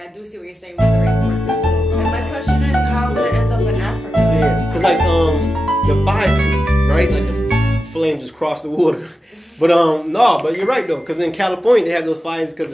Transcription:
0.78 1.44 A1 medium
0.78 1.22 A2 medium
0.78 1.22 E3 medium
0.78 1.20 A3 medium
0.78 1.20 C#4 medium
0.78 1.22 E4 medium
0.78 1.23 A4 medium
0.78 1.07 E5 medium
1.07 1.50 F#5 medium
1.21 1.49 A3 medium
1.21 1.48 C#4 medium
1.21 1.47 E4 medium
1.21 1.46 A4 medium
1.47 1.93 A3 soft
1.47 1.92 C#4 soft
1.47 1.90 E4 soft
1.47 1.90 A4 soft
1.47 1.63 G5 medium
1.63 2.28 E1 medium
1.63 2.03 A5 medium
1.90 2.03 A3 soft
1.90 2.06 C#4 soft
1.90 2.06 E4 soft
1.90 2.06 A4 medium
2.05 2.48 A3 medium
2.05 2.48 C#4 medium
2.05 2.48 E4 medium
2.05 2.49 A4 medium
2.05 2.49 A5 medium
2.47 3.12 D2 medium
2.47 2.90 D3 medium
2.47 2.88 A3 medium
2.47 2.88 D4 medium
2.47 2.90 F#4 medium
2.47 2.91 A4 medium
2.47 2.54 F#5 medium
2.74 3.18 F#5 loud
2.89 3.17 A3 medium
2.89 3.17 D4 medium
2.89 3.17 F#4 medium
2.89 3.15 A4 medium
3.16 3.60 D4 soft
3.16 3.59 F#4 soft
3.16 3.57 A4 soft
3.16 3.97 D5 medium
3.32 3.96 A1 medium
3.58 3.74 D4 soft
3.58 3.75 F#4 medium
3.58 3.74 A4 medium
3.74 4.16 A3 medium
3.74 4.17 D4 medium
3.74 4.17 F#4 medium
3.74 4.16 A4 medium
4.14 4.81 A1 medium
4.14 4.58 A2 medium
4.14 4.58 E3 medium
4.14 4.55 A3 medium
4.14 4.57 C#4 medium
4.14 4.58 E4 medium
4.14 4.59 A4 medium
4.14 4.43 E5 medium
4.42 4.86 F#5 loud
4.56 4.85 A3 medium
4.56 4.85 C#4 medium
4.56 4.84 E4 medium
4.56 4.83 A4 medium
4.84 5.28 A3 soft
4.84 5.28 C#4 soft
4.84 5.27 E4 soft
4.84 5.25 A4 medium
4.84 5.00 G5 medium
5.00 5.64 E1 medium
5.00 5.39 A5 loud
5.26 5.39 A3 soft
5.26 5.41 C#4 soft
5.26 5.42 E4 medium
5.26 5.42 A4 medium
5.41 5.83 A3 medium
5.41 5.83 C#4 medium
5.41 5.84 E4 medium
5.41 5.85 A4 medium
5.55 5.69 A#5 medium
5.68 7.05 B5 medium
5.83 6.15 G1 medium
5.83 6.23 G3 medium
5.83 6.24 D4 medium
5.83 6.25 G4 medium
5.83 6.26 B4 medium
6.24 6.62 D2 medium
6.24 6.52 G3 medium
6.24 6.53 D4 medium
6.24 6.53 G4 medium
6.24 6.51 B4 medium
6.24 6.39 E5 medium
6.39 6.53 C#5 medium
6.52 6.96 D4 soft
6.52 6.95 G4 medium
6.52 6.93 B4 medium
6.52 6.67 B4 medium
6.67 7.04 C#2 medium
6.67 7.41 D5 medium
6.95 7.09 D4 medium
6.95 7.10 G4 medium
6.95 7.09 B4 medium
7.09 7.45 B1 medium
7.09 7.51 G3 medium
7.09 7.51 D4 medium
7.09 7.52 G4 medium
7.09 7.52 B4 medium
7.50 7.77 A1 medium
7.50 7.72 A2 medium
7.50 7.73 E3 medium
7.50 7.73 A3 medium
7.50 7.73 C#4 medium
7.50 7.74 E4 medium
7.50 7.76 C#5 medium
7.50 7.74 C#5 medium
7.50 7.76 A5 medium

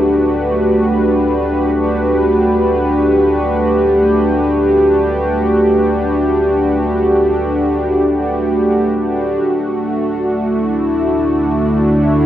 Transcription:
0.00 9.37 D2 medium
0.00 9.42 A3 medium
0.00 9.43 D4 medium
0.00 12.26 F#4 medium
0.00 9.42 G4 medium
0.00 9.42 B4 medium
9.42 12.26 D2 medium
9.42 12.26 D3 medium
9.42 12.26 A3 medium
9.42 12.26 D4 medium
9.56 12.26 D4 medium
10.36 12.26 E4 medium
11.91 12.26 C#5 medium

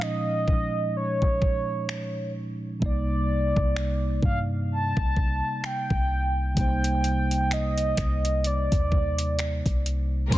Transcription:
0.00 2.77 A#2 medium
0.00 2.78 F3 medium
0.00 2.79 G#3 medium
0.00 2.79 C#4 medium
0.00 2.80 D#4 medium
0.00 0.96 D#5 loud
0.00 finger snap loud
0.48 kick medium
0.97 2.32 C#5 medium
1.22 kick medium
1.42 kick medium
1.89 finger snap loud
2.80 3.53 C2 loud
2.80 6.52 C3 medium
2.80 6.53 G3 medium
2.80 6.54 A#3 medium
2.80 kick loud
2.85 6.54 D#4 medium
2.85 4.20 D5 medium
2.85 6.55 D5 medium
3.56 4.20 C2 medium
3.56 kick medium
3.76 finger snap medium
4.22 4.94 G2 loud
4.22 4.39 F5 medium
4.22 kick medium
4.72 5.67 A5 loud
4.97 5.42 C2 loud
4.97 kick medium
5.17 kick medium
5.64 6.58 G5 loud
5.64 finger snap loud
5.90 6.54 C2 loud
5.90 kick medium
6.55 7.94 C2 loud
6.55 10.27 C3 medium
6.55 10.28 G3 medium
6.55 10.28 A#3 medium
6.55 kick loud
6.55 closed hi-hat medium
6.59 10.29 D#4 medium
6.59 10.30 C5 medium
6.59 7.55 G5 loud
6.84 closed hi-hat soft
7.04 closed hi-hat medium
7.31 closed hi-hat soft
7.51 8.48 D#5 medium
7.51 finger snap loud
7.51 closed hi-hat medium
7.78 closed hi-hat soft
7.97 8.69 C2 loud
7.97 finger snap medium
7.97 kick medium
7.97 closed hi-hat medium
8.25 closed hi-hat soft
8.44 9.86 D5 medium
8.44 closed hi-hat medium
8.72 9.62 D#2 loud
8.72 kick loud
8.72 closed hi-hat medium
8.92 kick medium
9.18 closed hi-hat medium
9.39 finger snap loud
9.39 closed hi-hat medium
9.66 10.29 C2 loud
9.66 kick medium
9.66 closed hi-hat soft
9.86 closed hi-hat medium
10.29 10.38 A#1 loud
10.29 10.38 A#2 medium
10.29 10.38 F3 medium
10.29 10.38 G#3 medium
10.29 10.38 A#3 medium
10.29 10.38 C#4 medium
10.29 10.38 G#4 medium
10.29 10.38 A#4 medium
10.29 10.38 C6 medium
10.29 kick loud
10.29 closed hi-hat medium
10.29 crash loud
10.34 10.38 C#4 medium

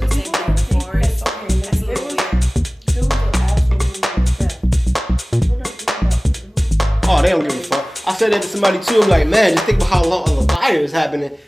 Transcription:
0.00 0.19 G#1 medium
0.00 cross-stick soft
0.11 cross-stick medium
0.11 open hi-hat loud
0.11 cabasa medium
0.25 closed hi-hat medium
0.25 cabasa soft
0.34 clap loud
0.34 closed hi-hat medium
0.34 cabasa soft
0.48 0.63 G#1 loud
0.57 open hi-hat loud
0.57 cabasa medium
0.71 0.78 B1 medium
0.71 kick medium
0.71 closed hi-hat soft
0.71 cabasa soft
0.80 closed hi-hat medium
0.80 cabasa soft
0.94 1.10 G#1 medium
1.03 kick loud
1.03 open hi-hat loud
1.03 cabasa medium
1.18 cabasa soft
1.26 clap loud
1.26 closed hi-hat medium
1.26 cabasa soft
1.49 1.60 B1 medium
1.49 open hi-hat loud
1.49 cabasa medium
1.64 closed hi-hat medium
1.64 cabasa soft
1.73 1.83 B1 loud
1.73 kick loud
1.73 closed hi-hat medium
1.73 cabasa soft
1.96 cross-stick medium
1.96 open hi-hat medium
1.96 cabasa medium
2.10 closed hi-hat medium
2.10 cabasa soft
2.19 clap loud
2.19 closed hi-hat medium
2.19 cabasa soft
2.33 2.48 B1 medium
2.42 open hi-hat loud
2.42 cabasa medium
2.56 2.62 D#2 medium
2.56 kick medium
2.56 closed hi-hat soft
2.56 cabasa soft
2.65 closed hi-hat medium
2.65 cabasa soft
2.88 kick loud
2.88 open hi-hat loud
2.88 cabasa medium
3.02 3.30 F#1 medium
3.02 cabasa soft
3.11 clap loud
3.11 closed hi-hat medium
3.11 cabasa soft
3.34 3.88 B1 medium
3.34 clap medium
3.34 open hi-hat loud
3.34 cabasa medium
3.48 closed hi-hat medium
3.48 cabasa soft
3.57 kick loud
3.57 closed hi-hat medium
3.57 cabasa soft
3.71 cross-stick soft
3.80 cross-stick medium
3.80 open hi-hat loud
3.80 cabasa medium
3.94 closed hi-hat medium
3.94 cabasa soft
4.03 clap loud
4.03 closed hi-hat medium
4.03 cabasa soft
4.17 4.33 B1 loud
4.27 open hi-hat loud
4.27 cabasa medium
4.41 4.47 D#2 medium
4.41 kick medium
4.41 closed hi-hat soft
4.41 cabasa soft
4.50 closed hi-hat medium
4.50 cabasa soft
4.63 4.79 B1 medium
4.73 kick loud
4.73 open hi-hat loud
4.73 cabasa medium
4.87 4.93 B1 medium
4.87 cabasa soft
4.96 clap loud
4.96 closed hi-hat medium
4.96 cabasa soft
5.10 5.16 B1 medium
5.19 open hi-hat loud
5.19 cabasa medium
5.33 5.39 A#2 loud
5.33 closed hi-hat medium
5.33 cabasa soft
5.42 5.52 A#1 loud
5.42 kick loud
5.42 closed hi-hat medium
5.42 cabasa soft
5.65 cross-stick medium
5.65 open hi-hat loud
5.65 cabasa medium
5.79 closed hi-hat medium
5.79 cabasa soft
5.88 clap loud
5.88 closed hi-hat medium
5.88 cabasa soft
6.02 6.17 A#1 medium
6.11 open hi-hat loud
6.11 cabasa medium
6.25 6.32 C#2 medium
6.25 kick medium
6.25 closed hi-hat soft
6.25 cabasa soft
6.34 closed hi-hat medium
6.34 cabasa soft
6.57 kick loud
6.57 open hi-hat loud
6.57 cabasa medium
6.71 6.99 G#1 medium
6.71 cabasa soft
6.80 clap loud
6.80 closed hi-hat medium
6.80 cabasa soft
7.03 7.26 A#1 medium
7.03 clap medium
7.03 open hi-hat loud
7.03 cabasa medium
7.18 closed hi-hat medium
7.18 cabasa soft
7.27 closed hi-hat medium
7.27 cabasa soft
7.41 cross-stick soft
7.50 cross-stick medium
7.50 open hi-hat loud
7.50 cabasa medium
7.64 closed hi-hat medium
7.64 cabasa soft
7.73 clap loud
7.73 closed hi-hat medium
7.73 cabasa soft
7.96 open hi-hat loud
7.96 cabasa medium
8.10 open hi-hat medium
8.10 cabasa soft
8.19 closed hi-hat medium
8.19 cabasa soft
8.33 clap medium
8.42 open hi-hat loud
8.42 cabasa medium
8.56 closed hi-hat soft
8.56 cabasa soft
8.65 clap loud
8.65 closed hi-hat medium
8.65 cabasa soft
8.88 clap medium
8.88 open hi-hat loud
8.88 cabasa medium
9.02 clap loud
9.02 closed hi-hat medium
9.02 cabasa soft
9.11 9.21 D#1 loud
9.11 kick loud
9.11 closed hi-hat medium
9.11 cabasa soft
9.34 cross-stick medium
9.34 open hi-hat loud
9.34 cabasa medium
9.48 closed hi-hat medium
9.48 cabasa soft
9.57 clap loud
9.57 closed hi-hat medium
9.57 cabasa soft
9.71 9.87 D#1 medium
9.80 open hi-hat loud
9.80 cabasa medium
9.94 10.01 F#1 medium
9.94 kick medium
9.94 closed hi-hat soft
9.94 cabasa soft
10.03 closed hi-hat medium
10.03 cabasa soft
10.26 kick loud
10.26 open hi-hat loud
10.26 cabasa medium
10.40 10.55 C#2 medium
10.40 cabasa soft
10.50 clap loud
10.50 closed hi-hat medium
10.50 cabasa soft

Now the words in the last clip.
the same thing with the forest. like okay, like That's a little was weird. if it was an asshole move like that, do people not think about animals, bro? Oh, they don't give a fuck. I said that to somebody too. I'm like, man, just think about how long the fire is happening.